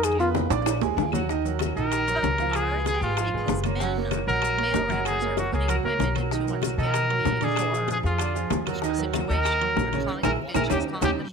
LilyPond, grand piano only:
\new Staff \with { instrumentName = "Grand piano" } { \time 4/4 \key ees \minor \tempo 4 = 191 <ees' ees'' ees'''>8 <ces' ces'' ces'''>4 <d' d'' d'''>4 <aes aes' aes''>4 <ges ges' ges''>8 | <ees ees' ees''>8 <ges ges' bes'>4 <ees ees' ees''>4 <ges ges' bes'>4 <f f' f''>8~ | <f f' f''>8 <aes aes' ces''>4 <aes aes' ces''>8 <f f' f''>8 <aes aes' ces''>4 <bes bes' des''>8 | <ges ges' ges''>8 <bes bes' des''>4 <ges ges' ges''>4 <bes bes' des''>4 <ges ges' ges''>8~ |
<ges ges' ges''>8 <bes bes' des''>4 <bes bes' des''>8 <ges ges' ges''>8 <bes bes' des''>4 <ges ges' bes'>8 | <dis dis' dis''>8 <fis fis' ais'>4 <dis dis' dis''>4 <fis fis' ais'>4 <d d' d''>8~ | <d d' d''>8 <f f' aes'>4 <f f' aes'>8 <d d' d''>8 <f f' aes'>4 <ges ges' bes'>8 | <ees ees' ees''>8 <ges ges' bes'>4 <ees ees' ees''>4 <ges ges' bes'>4 <des des' des''>8 |
r8 <fes' aes' bes'>8 r8 <fes' aes' bes'>8 <des' ees' g'>8 r8 <des' ees' g'>8 r8 | }